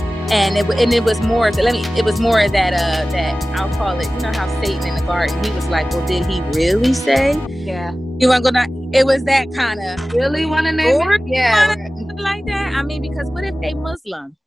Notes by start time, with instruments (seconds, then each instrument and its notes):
Already playing: fingered electric bass E2, string section E3 F#4 G#4 D#5, tine electric piano G#3 B3 D#4 F#4
0.27 tine electric piano G#3 B3 D#4 F#4, open hi-hat, shaker
0.44 clap, shaker
0.60 shaker
0.74 tine electric piano G#3 B3 D#4 F#4
0.91 fingered electric bass E2, open hi-hat, shaker
1.08 shaker
1.20 tine electric piano G#3 B3 D#4 F#4, kick, shaker
1.52 fingered electric bass E2, tine electric piano G#3 B3 D#4 F#4, kick, open hi-hat, shaker
1.70 shaker
1.83 tine electric piano G#3 B3 D#4 F#4, clap, shaker
2.16 kick, open hi-hat, shaker
2.30 tine electric piano B3 D#4 E4 G#4, shaker
2.47 fingered electric bass C#2, string section C#3 E3 B3, kick, shaker
2.77 tine electric piano B3 D#4 E4 G#4, open hi-hat, shaker
2.94 clap, shaker
3.10 shaker
3.24 tine electric piano B3 D#4 E4 G#4
3.41 fingered electric bass C#2, open hi-hat, shaker
3.57 shaker
3.71 tine electric piano B3 D#4 E4 G#4, kick, shaker
4.02 tine electric piano B3 D#4 E4 G#4, kick, open hi-hat, shaker
4.20 shaker
4.33 tine electric piano B3 D#4 E4 G#4, clap, shaker
4.65 fingered electric bass C#2, open hi-hat, shaker
4.80 tine electric piano B3 D#4 E4 G#4, shaker
4.97 kick, shaker
5.27 tine electric piano B3 D#4 E4 G#4, open hi-hat, shaker
5.44 clap, shaker
5.61 shaker
5.73 tine electric piano B3 D#4 E4 G#4
5.90 fingered electric bass C#2, open hi-hat, shaker
6.08 shaker
6.21 tine electric piano B3 D#4 E4 G#4, kick, shaker
6.53 fingered electric bass C#2, kick, open hi-hat, shaker
6.70 shaker
6.83 fingered electric bass E2, tine electric piano B3 D#4 E4 B4, clap, shaker
7.14 fingered electric bass E2, tine electric piano G#3 B3 D#4 G#4, kick, open hi-hat, shaker
7.32 fingered electric bass G#1, shaker
7.44 string section E3 D#4 F#4 G#4, tine electric piano B3 D#4 F#4
7.50 tine electric piano G#4
8.11 shaker
8.42 shaker
8.58 shaker
8.73 shaker
9.05 shaker
9.20 shaker
9.36 shaker
9.67 shaker
9.82 shaker
9.97 fingered electric bass E2, shaker
10.14 shaker
10.29 shaker
10.45 shaker
10.61 shaker
10.92 shaker
11.08 shaker
11.23 shaker
11.54 shaker
11.70 shaker
11.85 shaker
12.17 shaker
12.32 shaker
12.44 fingered electric bass C#2, string section C#3 E3 B3 D#5, tine electric piano B3 D#4 E4
12.48 tine electric piano G#4, shaker
12.64 shaker
12.80 shaker
12.95 shaker
13.11 shaker
13.42 shaker
13.58 shaker
13.73 shaker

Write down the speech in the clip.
and it and it was more let me it was more that uh that I'll call it you know how Satan in the garden he was like well did he really say? Yeah. You want to go down? It was that kind of really want to name it? Yeah. like that? I mean because what if they Muslim?